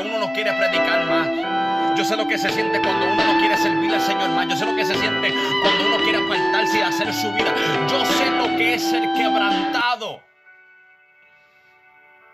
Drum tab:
HH |-------|xxxxxxx|xxxxxxx|xxxxxxx|
SD |-------|-oo----|--o--o-|--o---o|
BD |-------|oo-o---|oo-o---|oo-o---|